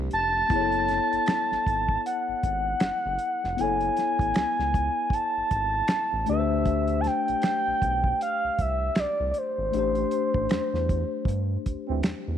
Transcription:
Already playing: tine electric piano A3 D4 G4 C5, hollow-body jazz guitar G4
0.11 analog synth bass F1, analog synth lead A5, closed hi-hat
0.49 analog synth bass F#1, tine electric piano B3 E4, kick, closed hi-hat
0.53 tine electric piano G#4 C#5
0.60 tine electric piano A4
0.72 closed hi-hat
0.88 snare, closed hi-hat
1.13 analog synth bass G#1, closed hi-hat
1.26 finger snap, snare, closed hi-hat
1.51 analog synth bass G#1, snare
1.67 analog synth bass G#1, kick, closed hi-hat
1.89 kick
2.06 analog synth lead F#5, closed hi-hat
2.28 analog synth bass G#1
2.43 analog synth bass G#1, kick, closed hi-hat
2.80 analog synth bass F#1, finger snap, snare, closed hi-hat
3.06 analog synth bass F#1
3.19 closed hi-hat
3.44 analog synth bass F1, snare
3.57 analog synth bass F#1, tine electric piano B3 E4, analog synth lead G#5, closed hi-hat
3.61 tine electric piano A4 C#5
3.81 closed hi-hat
3.97 snare, closed hi-hat
4.19 analog synth bass A1, kick, closed hi-hat
4.34 analog synth bass C#2, finger snap, snare, closed hi-hat
4.59 analog synth bass C#2, snare
4.74 kick, closed hi-hat
5.10 analog synth lead A5, kick, closed hi-hat
5.37 analog synth bass G#1
5.51 analog synth bass G#1, kick, closed hi-hat
5.88 finger snap, snare, closed hi-hat
6.13 analog synth bass A1
6.26 analog synth bass D2, tine electric piano A3 D4, analog synth lead E5, closed hi-hat
6.30 tine electric piano G4 B4
6.39 tine electric piano C5
6.65 kick, closed hi-hat
6.88 closed hi-hat
7.01 analog synth lead A5, closed hi-hat
7.06 analog synth lead G5, snare
7.28 analog synth bass B1, closed hi-hat
7.42 finger snap, snare, closed hi-hat
7.67 analog synth bass B1
7.82 analog synth bass B1, kick, closed hi-hat
8.04 kick
8.21 analog synth lead F5, closed hi-hat
8.44 analog synth bass C2
8.59 analog synth bass C2, analog synth lead E5, kick, closed hi-hat
8.95 analog synth bass C2, finger snap, snare, closed hi-hat
9.00 analog synth lead D5
9.20 analog synth bass C2
9.31 analog synth lead D5, closed hi-hat
9.38 analog synth lead C5
9.58 analog synth bass G#1
9.72 analog synth bass A1, tine electric piano A3 D4, closed hi-hat
9.77 tine electric piano G4 C5
9.95 closed hi-hat
10.11 closed hi-hat
10.34 analog synth bass A1, kick
10.49 analog synth bass E2, finger snap, snare, closed hi-hat
10.74 analog synth bass E2, snare
10.89 kick, closed hi-hat
11.25 analog synth bass G2, kick, closed hi-hat
11.66 analog synth bass D2, kick, closed hi-hat
11.88 analog synth bass D2, trombone section G2 E3 C4
12.03 analog synth bass E2, finger snap, snare, closed hi-hat
12.28 analog synth bass E2

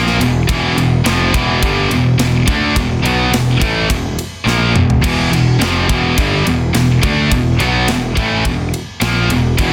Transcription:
Already playing: picked electric bass A#1, distorted electric guitar A#2 F3 A#3
0.07 snare
0.19 picked electric bass E1, distorted electric guitar E2 B2, ride
0.49 picked electric bass E1, distorted electric guitar E2 B2 E3, kick, ride
0.75 picked electric bass E1, distorted electric guitar E2 B2, ride
1.04 picked electric bass F1, distorted electric guitar F2 C3 F3, snare, ride
1.34 picked electric bass E1, distorted electric guitar E2 B2 E3, kick, ride
1.63 picked electric bass G1, distorted electric guitar G2 D3 G3, kick, ride
1.90 picked electric bass E1, distorted electric guitar E2 B2, ride
2.19 picked electric bass E1, distorted electric guitar E2 B2, snare, ride
2.48 picked electric bass D2, distorted electric guitar D3 A3 D4, kick, ride
2.75 picked electric bass E1, distorted electric guitar E2 B2, kick, ride
3.04 picked electric bass B1, distorted electric guitar B2 F#3 B3, ride
3.31 picked electric bass E1, distorted electric guitar E2 B2, snare, ride
3.60 picked electric bass A1, distorted electric guitar A2 E3 A3, kick, ride
3.88 picked electric bass E1, distorted electric guitar E2 B2, kick, ride
4.19 ride
4.46 picked electric bass A#1, distorted electric guitar A#2 F3 A#3, snare
4.75 picked electric bass E1, distorted electric guitar E2 B2, mid tom
4.90 floor tom
5.01 picked electric bass E1, distorted electric guitar E2 B2 E3, kick, ride, crash
5.31 picked electric bass E1, distorted electric guitar E2 B2, ride
5.59 picked electric bass F1, distorted electric guitar F2 C3 F3, snare, ride
5.88 picked electric bass E1, distorted electric guitar E2 B2 E3, kick, ride
6.18 picked electric bass G1, distorted electric guitar G2 D3 G3, kick, ride
6.46 picked electric bass E1, distorted electric guitar E2 B2, ride
6.74 picked electric bass E1, distorted electric guitar E2 B2, snare, ride
7.03 picked electric bass D2, distorted electric guitar D3 A3 D4, kick, ride
7.31 picked electric bass E1, distorted electric guitar E2 B2, kick, ride
7.59 picked electric bass B1, distorted electric guitar B2 F#3 B3, ride
7.88 picked electric bass E1, distorted electric guitar E2 B2, snare, ride
8.17 picked electric bass A1, distorted electric guitar A2 E3 A3, kick, ride
8.45 picked electric bass E1, distorted electric guitar E2 B2, kick, ride
8.74 ride
9.01 picked electric bass A#1, distorted electric guitar A#2 F3 A#3, snare, ride
9.29 picked electric bass E1, distorted electric guitar E2 B2, ride
9.58 picked electric bass E1, distorted electric guitar E2 B2 E3, kick, ride

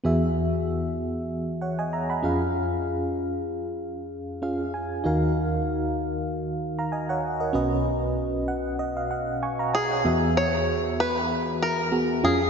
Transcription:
0.04 fm electric piano E2 E3 B3 F#4 G#4 E5
1.62 fm electric piano C#5 F#5
1.79 fm electric piano D#5 G#5
1.93 fm electric piano E5 A#5
2.10 fm electric piano F#5 B5
2.23 fm electric piano F2 C#4 F4 G#4 F5
4.42 fm electric piano C#4 F4 G#4 F5
4.74 fm electric piano G#5
5.04 fm electric piano D#2 D#3 D#4 F#4 A#4 F5
6.79 fm electric piano F5 A#5
6.92 fm electric piano D#5 G#5
7.09 fm electric piano C#5 F#5
7.40 fm electric piano A#4 D#5
7.53 fm electric piano B1 B2 C#4 F#4 B4 D#5
8.48 fm electric piano F#5
8.79 fm electric piano D#5
8.97 fm electric piano F5
9.11 fm electric piano F#5
9.43 fm electric piano G#5 C#6
9.59 fm electric piano F5 A#5
9.73 five-string banjo G#4, fm electric piano D#5 G#5
9.91 fm electric piano C#5 F#5
10.05 fm electric piano E2 E3 B3 F#4 G#4 E5
10.37 five-string banjo C#5
11.00 five-string banjo B4
11.62 five-string banjo A#4
11.92 fm electric piano B3 F#4 G#4
12.23 fm electric piano F2 C#4 F4 G#4 F5, five-string banjo G#4

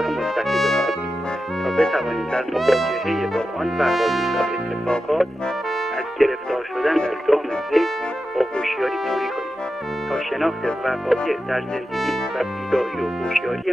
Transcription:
Already playing: tuba D#2, cor anglais D#4, trumpet A#4
0.18 accordion G#3 C4 D#4, cor anglais G#4, trumpet C5
0.43 tuba C#2, cor anglais G#4, trumpet C#5
0.69 accordion G#3 C#4 F4
0.95 tuba F2, cor anglais F4, trumpet G#4
1.23 accordion G#3 C#4 F4, cor anglais G#4, trumpet C5
1.48 tuba F#2, cor anglais A#4, trumpet C#5
1.76 accordion A#3 C#4 F#4
2.00 tuba D#2, cor anglais F#4, trumpet A#4
2.27 accordion A#3 C#4 F#4
2.52 tuba E2, cor anglais C5, trumpet E5
2.78 accordion G3 C4 E4
3.04 tuba G2, cor anglais E4, trumpet G4
3.31 accordion G3 C4 E4, cor anglais F4, trumpet A4
3.44 cor anglais E4, trumpet G4
3.56 tuba F2, cor anglais C4, trumpet F4
3.83 accordion A3 C4 F4
4.07 tuba C2
4.33 accordion A3 C4 F4
4.57 tuba A#1
4.85 accordion A#3 C#4 F4
5.11 tuba C2
5.39 accordion G3 C4 E4, cor anglais A#4, trumpet D5
5.63 cor anglais F4, trumpet A4
5.90 accordion A3 C4 F4
6.04 cor anglais G4, trumpet A#4
6.17 cor anglais F4, trumpet A4
6.41 accordion A3 C4 F4, trumpet G4
6.46 cor anglais E4
6.69 cor anglais D4, trumpet F#4
6.94 accordion F#2 A3 D4 F#4
7.20 cor anglais D4, trumpet F#4
7.48 accordion F#2 A3 D4 F#4, cor anglais A#4, trumpet D5
7.71 cor anglais F4, trumpet A4
7.99 accordion A#3 D4 F4
8.11 cor anglais A4, trumpet C5
8.24 cor anglais F4, trumpet A4
8.51 accordion A#3 D4 F4
8.77 cor anglais E4, trumpet G4
9.03 accordion G3 C4 E4
9.30 cor anglais G4, trumpet C5
9.56 accordion G3 C4 E4, cor anglais A#4, trumpet D5
9.81 tuba D2, cor anglais F4, trumpet A4
10.10 accordion F3 A3 D4
10.24 cor anglais G4, trumpet A#4
10.34 tuba A1, cor anglais F4, trumpet A4
10.61 accordion F3 A3 D4, cor anglais E4, trumpet G4
10.86 tuba G1, cor anglais D4, trumpet F4
11.14 accordion G3 B3 D4
11.38 tuba B1, cor anglais D4, trumpet G4
11.65 accordion G3 B3 D4
11.89 tuba C2, cor anglais E4, trumpet A4
12.17 accordion G3 C4 E4
12.29 cor anglais G4, trumpet A#4
12.41 tuba G2, cor anglais G4, trumpet C5
12.68 accordion G3 C4 E4
12.93 tuba F2, cor anglais C4, trumpet F4
13.21 accordion A3 C4 F4
13.46 tuba B1

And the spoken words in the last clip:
را مستفی بفرمایید تا بتوانیم در مواجهه با آن وقایع یا اتفاقات از گرفتار شدن در دام ذهن با هوشیاری دوری کنیم تا شناخت وقایع در زندگی و بیداری و هوشیاری